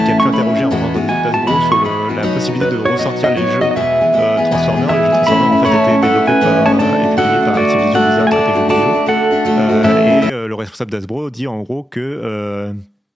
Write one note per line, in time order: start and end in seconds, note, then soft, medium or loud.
0.00 0.18 A2 medium
0.00 0.19 E3 medium
0.00 0.19 A3 medium
0.00 0.19 C#4 medium
0.00 0.17 E4 medium
0.00 0.18 A5 medium
0.18 0.32 A3 soft
0.18 0.32 C#4 soft
0.18 0.32 E4 soft
0.18 0.25 C#6 medium
0.32 0.57 E3 medium
0.32 0.57 A3 medium
0.32 0.56 C#4 medium
0.32 0.55 E4 medium
0.32 0.40 B5 medium
0.57 0.71 A3 soft
0.57 0.71 C#4 soft
0.57 0.71 E4 soft
0.71 0.95 E2 medium
0.71 0.95 B2 medium
0.71 0.95 E3 medium
0.71 0.95 G#3 medium
0.71 0.94 B3 medium
0.71 0.94 F#4 medium
0.95 1.07 E3 soft
0.95 1.07 G#3 medium
0.95 1.08 B3 soft
0.95 1.09 F#4 medium
1.08 1.33 E3 medium
1.08 1.33 G#3 medium
1.08 1.32 B3 medium
1.08 1.31 F#4 medium
1.08 1.33 G#5 medium
1.33 1.46 E3 soft
1.33 1.46 G#3 soft
1.33 1.47 B3 soft
1.33 1.47 F#4 soft
1.33 1.48 A5 medium
1.47 1.71 E2 medium
1.47 1.71 B2 medium
1.47 1.71 E3 medium
1.47 1.71 G#3 medium
1.47 1.70 B3 medium
1.47 1.70 F#4 medium
1.47 1.70 B5 medium
1.71 1.83 E3 soft
1.71 1.84 G#3 soft
1.71 1.84 B3 soft
1.71 1.85 F#4 soft
1.71 1.85 C#6 loud
1.84 2.09 E3 medium
1.84 2.09 G#3 medium
1.84 2.09 B3 medium
1.84 2.08 F#4 medium
1.84 2.08 B5 medium
2.09 2.22 E3 soft
2.09 2.23 G#3 soft
2.09 2.22 B3 soft
2.09 2.23 F#4 medium
2.23 2.47 B2 medium
2.23 2.47 F#3 medium
2.23 2.47 B3 medium
2.23 2.48 D#4 medium
2.23 2.47 F#4 medium
2.48 2.60 B3 soft
2.48 2.61 D#4 medium
2.48 2.61 F#4 medium
2.61 2.85 F#3 medium
2.61 2.86 B3 medium
2.61 2.86 D#4 medium
2.61 2.85 F#4 medium
2.61 2.68 B4 medium
2.85 2.99 B3 soft
2.85 2.99 D#4 soft
2.85 2.99 F#4 soft
2.85 2.99 C#5 medium
2.99 3.23 B2 medium
2.99 3.24 F#3 medium
2.99 3.24 B3 medium
2.99 3.24 D#4 medium
2.99 3.23 F#4 medium
2.99 3.06 D#5 medium
3.24 3.36 B3 soft
3.24 3.37 D#4 soft
3.24 3.37 F#4 medium
3.24 3.37 D#5 medium
3.37 3.61 F#3 medium
3.37 3.62 B3 medium
3.37 3.61 D#4 medium
3.37 3.60 F#4 medium
3.37 3.61 C#5 medium
3.61 3.76 B3 soft
3.61 3.75 D#4 soft
3.61 3.75 F#4 medium
3.61 3.70 D#5 medium
3.71 3.76 D#5 medium
3.76 4.00 E2 medium
3.76 4.00 B2 medium
3.76 4.00 E3 medium
3.76 4.00 G#3 medium
3.76 3.99 B3 medium
3.76 3.98 G#4 medium
3.76 4.88 E5 medium
4.00 4.11 E3 soft
4.00 4.13 G#3 soft
4.00 4.13 B3 soft
4.00 4.13 G#4 soft
4.13 4.37 E3 medium
4.13 4.37 G#3 medium
4.13 4.37 B3 medium
4.13 4.36 G#4 medium
4.37 4.51 E3 soft
4.37 4.51 G#3 soft
4.37 4.51 B3 soft
4.37 4.51 G#4 medium
4.51 4.76 E2 medium
4.51 4.76 B2 medium
4.51 4.76 E3 medium
4.51 4.76 G#3 medium
4.51 4.75 B3 medium
4.51 4.74 G#4 medium
4.76 4.87 E3 soft
4.76 4.88 G#3 soft
4.76 4.89 B3 medium
4.76 4.89 G#4 medium
4.88 5.13 E3 medium
4.88 5.13 G#3 medium
4.88 5.12 B3 medium
4.88 5.11 G#4 medium
4.88 5.25 G#4 medium
4.88 5.26 E5 medium
5.12 5.26 E3 soft
5.12 5.27 G#3 soft
5.12 5.27 B3 medium
5.12 5.27 G#4 medium
5.27 5.51 A2 medium
5.27 5.52 E3 medium
5.27 5.52 A3 medium
5.27 5.51 C#4 medium
5.27 5.50 E4 medium
5.27 5.63 E5 medium
5.27 5.66 B5 loud
5.52 5.64 A3 soft
5.52 5.65 C#4 medium
5.52 5.65 E4 medium
5.65 5.89 A2 medium
5.65 5.90 E3 medium
5.65 5.90 A3 medium
5.65 5.89 C#4 medium
5.65 5.88 E4 medium
5.65 6.01 C#5 medium
5.65 6.04 A5 medium
5.89 6.02 A3 soft
5.89 6.02 C#4 soft
5.89 6.03 E4 medium
6.02 6.27 E3 medium
6.02 6.27 A3 medium
6.02 6.26 C#4 medium
6.02 6.25 E4 medium
6.02 6.26 A4 medium
6.02 6.28 F#5 medium
6.27 6.41 A3 soft
6.27 6.41 C#4 soft
6.27 6.41 E4 medium
6.27 6.63 B4 medium
6.27 6.65 G#5 loud
6.41 6.66 A2 medium
6.41 6.66 E3 medium
6.41 6.66 A3 medium
6.41 6.65 C#4 medium
6.41 6.64 E4 medium
6.65 6.78 A3 soft
6.65 6.80 C#4 soft
6.65 6.79 E4 medium
6.65 6.71 C#5 medium
6.65 6.71 A5 medium
6.79 7.04 D3 medium
6.79 7.04 A3 medium
6.79 7.03 D4 medium
6.79 7.02 F#4 medium
6.79 7.15 D5 medium
6.79 7.14 A5 medium
7.03 7.16 A3 soft
7.03 7.17 D4 medium
7.03 7.17 F#4 medium
7.17 7.42 D3 medium
7.17 7.41 A3 medium
7.17 7.41 D4 medium
7.17 7.40 F#4 medium
7.17 7.53 A4 medium
7.17 7.57 F#5 medium
7.41 7.53 A3 soft
7.41 7.54 D4 soft
7.41 7.54 F#4 soft
7.54 7.79 D3 medium
7.54 7.79 A3 medium
7.54 7.78 D4 medium
7.54 7.77 F#4 medium
7.54 7.95 D5 medium
7.58 7.92 F#4 medium
7.79 7.93 A3 soft
7.79 7.93 D4 medium
7.79 7.93 F#4 medium
7.93 8.18 D3 medium
7.93 8.18 A3 medium
7.93 8.17 D4 medium
7.93 8.16 F#4 medium
7.93 8.25 A4 medium
7.93 8.27 F#5 medium
8.17 8.30 A3 soft
8.17 8.31 D4 soft
8.17 8.31 F#4 medium
8.27 8.31 G#5 medium
8.31 8.56 D3 medium
8.31 8.56 A3 medium
8.31 8.55 D4 medium
8.31 8.54 F#4 medium
8.31 8.68 D5 medium
8.31 8.67 A5 loud
8.55 8.68 A3 soft
8.55 8.69 D4 medium
8.55 8.69 F#4 medium
8.69 8.94 D3 medium
8.69 8.94 A3 medium
8.69 8.93 D4 medium
8.69 8.91 F#4 medium
8.69 9.05 D5 medium
8.69 9.09 A5 medium
8.93 9.06 A3 soft
8.93 9.07 D4 soft
8.93 9.07 F#4 medium
9.06 9.31 D3 medium
9.06 9.32 A3 medium
9.06 9.31 D4 medium
9.06 9.30 F#4 medium
9.06 9.80 A4 medium
9.06 9.86 F#5 medium
9.31 9.44 A3 soft
9.31 9.45 D4 medium
9.31 9.45 F#4 medium
9.45 9.70 D3 medium
9.45 9.70 A3 medium
9.45 9.69 D4 medium
9.45 9.68 F#4 medium
9.69 9.83 A3 medium
9.69 9.84 D4 medium
9.69 9.83 F#4 medium
9.83 10.08 A2 medium
9.83 10.08 E3 medium
9.83 10.08 A3 medium
9.83 10.08 C#4 medium
9.83 10.06 E4 medium
9.83 10.19 A4 medium
9.83 10.21 E5 medium
10.08 10.22 A3 medium
10.08 10.22 C#4 soft
10.08 10.21 E4 medium
10.22 10.30 A2 medium
10.22 10.30 E3 medium
10.22 10.30 A3 medium
10.22 10.30 C#4 medium
10.22 10.30 E4 medium
10.22 10.30 A4 medium
10.22 10.30 E5 medium